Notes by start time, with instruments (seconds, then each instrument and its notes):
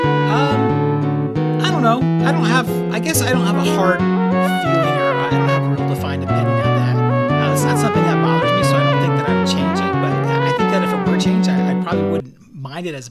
Already playing: trumpet B4
0.03 nylon-string guitar D3 A3 C#4 F#4
0.35 trumpet A4
0.50 nylon-string guitar A2 A3 C#4 F#4
0.69 nylon-string guitar A2 D3
1.01 nylon-string guitar A3 C#4 F#4
1.36 nylon-string guitar D#3 A3 B3 F#4
1.68 nylon-string guitar A3 B3 F#4
2.01 nylon-string guitar E3
2.19 nylon-string guitar A3 B3 F#4
2.67 nylon-string guitar F3 B3 C#4 G#4
3.14 nylon-string guitar G#2 B3 C#4 G#4
3.33 nylon-string guitar F3
3.52 trumpet C#4
3.64 nylon-string guitar B3 C#4 G#4, trumpet D#4
3.81 trumpet F4
3.99 nylon-string guitar F#3 A#3 C#4 F#4, trumpet F#4
4.17 trumpet A#4
4.31 nylon-string guitar A#3 C#4 F#4, trumpet C#5
4.47 trumpet F#5
4.65 nylon-string guitar C#3, trumpet E5
4.82 nylon-string guitar A#3 C#4 F#4, trumpet D5
4.97 trumpet C#5
5.12 trumpet B4
5.30 nylon-string guitar C#3 F#3 A#3 C#4 F#4, trumpet A#4
5.47 trumpet C#5
5.77 nylon-string guitar C#3 A#3 C#4 F#4
5.97 nylon-string guitar F#2 C#3
6.27 nylon-string guitar A#2 A#3 C#4 F#4, trumpet E5
6.43 trumpet C#5
6.62 nylon-string guitar B2 A3 D4 F#4, trumpet D5
6.79 trumpet F#4
6.94 trumpet A4
7.10 trumpet C#5
7.29 nylon-string guitar F#2 D3 A3 D4 F#4, trumpet D5
7.47 trumpet C#5
7.60 nylon-string guitar A3 D4 F#4, trumpet B4
7.76 trumpet G#4
7.94 nylon-string guitar E3 B3 D4 A4, trumpet A4
8.11 trumpet G4
8.26 trumpet B4
8.42 nylon-string guitar B2 B3 D4 A4, trumpet D5
8.61 nylon-string guitar B2 C#3, trumpet C#5
8.78 trumpet D5
8.93 nylon-string guitar B3 D4 A4, trumpet B4
9.08 trumpet A4
9.27 nylon-string guitar F#2 E3 F#3 A#3 C#4, trumpet A#4
9.45 trumpet C#4
9.59 nylon-string guitar E3 A#3 C#4, trumpet E4
9.75 trumpet G4
9.93 nylon-string guitar C#3, trumpet F#4
10.10 nylon-string guitar E3 A#3 C#4, trumpet G4
10.25 trumpet A#4
10.40 trumpet B4
10.59 nylon-string guitar F#3 B3 D4 A4, trumpet A4
11.06 nylon-string guitar F#3 B3 D4 A4
11.25 nylon-string guitar F#3
11.57 nylon-string guitar B3 D4 A4
11.91 nylon-string guitar G2 E3 G3 B3 D4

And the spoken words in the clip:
Um, I don't know. I don't have. I guess I don't have a hard feeling or I don't have a real defined opinion on that. Uh, it's not something that bothers me, so I don't think that I would change it. But I think that if it were changed, I, I probably wouldn't mind it as